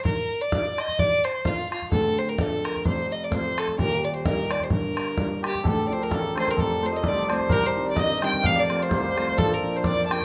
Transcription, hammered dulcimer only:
X:1
M:2/4
L:1/16
Q:"Swing" 1/4=129
K:Fmix
V:1 name="Hammered dulcimer"
z8 | z8 | z8 | z8 |
z8 | z6 G2 | A3 B A2 c B | A2 c e d2 c2 |
B c2 d e2 g2 | f d2 c c4 | A B2 c d2 g2 |]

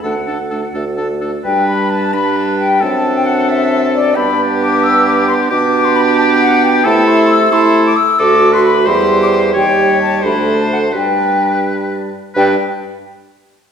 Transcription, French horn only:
X:1
M:6/8
L:1/8
Q:3/8=88
K:G
V:1 name="French horn"
A, A, A, A, A, A, | G,3 G,3 | C6 | B,6 |
B,6 | A,3 A,2 z | A,3 G,3 | G,3 A,3 |
G,4- G, z | G, z4 z |]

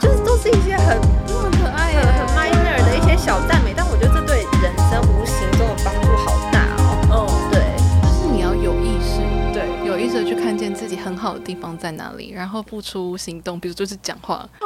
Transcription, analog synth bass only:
X:1
M:4/4
L:1/16
Q:"Swing 16ths" 1/4=120
K:Fm
V:1 name="Analog synth bass" clef=bass
F,,, z C,, z E,,, z F,, F,,,2 z F,,,2 z2 B,,, C,, | F,,, z C,, z E,,, z F,, F,,,2 z F,,,2 z2 B,,, C,, | F,,, z C,, z E,,, z F,, F,,,2 z F,,,2 z2 B,,, F,,, | F,,, z C,, z E,,, z F,, F,,,2 z C,, z3 F,, F,, |
F,,,12 z4 | z16 |]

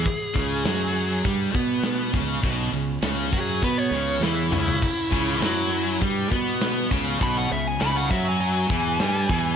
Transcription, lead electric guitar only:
X:1
M:4/4
L:1/16
Q:1/4=101
K:C#m
V:1 name="Lead electric guitar"
G8 z8 | z6 G2 B c3 E4- | E8 z8 | b f e g b f e g g8 |]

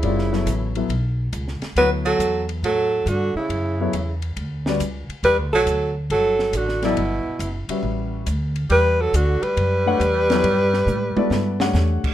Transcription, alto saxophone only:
X:1
M:4/4
L:1/8
Q:"Swing" 1/4=138
K:Edor
V:1 name="Alto saxophone"
E3 z4 z | B A2 z A2 F E- | E3 z4 z | B A2 z A2 F E- |
E3 z4 z | B A F B4- B- | B6 z2 |]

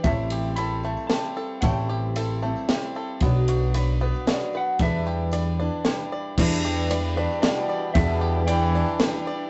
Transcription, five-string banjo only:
X:1
M:3/4
L:1/8
Q:1/4=114
K:Em
V:1 name="Five-string banjo"
A, G A A, G A | A, G A A, G A | B, F B B, F B | D G d D G d |
D G d D G d | D G d D G d |]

